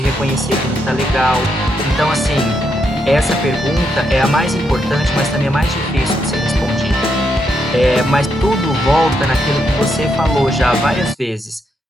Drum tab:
CC |----------------|----------------|----------------|x---------------|
RD |x-x-x-x---------|----------------|----------------|----------------|
HH |----------------|o---o---o---o---|o---o---o---o---|----o---o---o---|
SD |----o---o--o---o|----o-------o---|----o-------o---|----o-------o---|
T2 |------------o---|----------------|----------------|----------------|
FT |----------------|----------------|----------------|----------------|
BD |o--------o----o-|o--o----o--o----|o--o----o--o----|o--o----o--o---o|

CC |----------------|x---------------|
RD |----------------|----------------|
HH |o---o---o-------|o---o---o---o---|
SD |----o-----------|----o-------o---|
T2 |--------------o-|----------------|
FT |---------------o|----------------|
BD |o--o----o---o---|o--o----o--o----|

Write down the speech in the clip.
reconhecer que não está legal. Então, assim, essa pergunta é a mais importante, mas também a mais difícil de ser respondida. É, mas tudo volta naquilo que você falou já várias vezes: